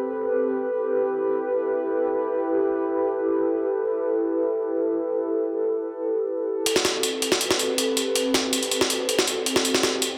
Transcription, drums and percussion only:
6.66 closed hi-hat medium
6.76 snare soft
6.85 snare medium
6.85 closed hi-hat medium
7.03 closed hi-hat medium
7.22 closed hi-hat medium
7.32 snare soft
7.41 closed hi-hat medium
7.51 snare medium
7.59 closed hi-hat medium
7.78 closed hi-hat medium
7.97 closed hi-hat medium
8.16 closed hi-hat medium
8.34 snare soft
8.34 closed hi-hat medium
8.53 closed hi-hat medium
8.63 closed hi-hat soft
8.71 closed hi-hat medium
8.81 snare soft
8.90 closed hi-hat medium
9.09 closed hi-hat medium
9.19 snare medium
9.28 closed hi-hat medium
9.46 closed hi-hat medium
9.56 snare soft
9.65 closed hi-hat medium
9.75 snare soft
9.83 snare medium
9.83 closed hi-hat medium
10.02 closed hi-hat medium

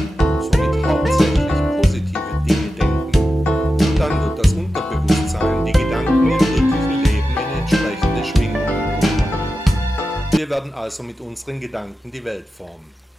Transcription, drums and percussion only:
0.20 kick medium
0.53 kick loud
0.53 closed hi-hat medium
1.05 snare soft
1.18 snare loud
1.18 closed hi-hat medium
1.36 kick medium
1.83 kick loud
1.83 closed hi-hat medium
2.49 snare loud
2.49 closed hi-hat medium
2.81 kick medium
3.14 kick loud
3.14 closed hi-hat medium
3.79 snare loud
3.79 closed hi-hat medium
3.96 kick medium
4.44 kick loud
4.44 closed hi-hat medium
5.08 snare loud
5.08 closed hi-hat medium
5.74 kick loud
5.74 closed hi-hat medium
6.39 snare loud
6.39 closed hi-hat medium
6.57 kick medium
7.05 kick loud
7.05 closed hi-hat medium
7.71 snare loud
7.71 closed hi-hat medium
8.03 kick medium
8.36 kick loud
8.36 closed hi-hat medium
9.01 snare loud
9.01 closed hi-hat medium
9.19 kick medium
9.67 kick loud
9.67 closed hi-hat medium
10.32 snare loud
10.32 closed hi-hat medium

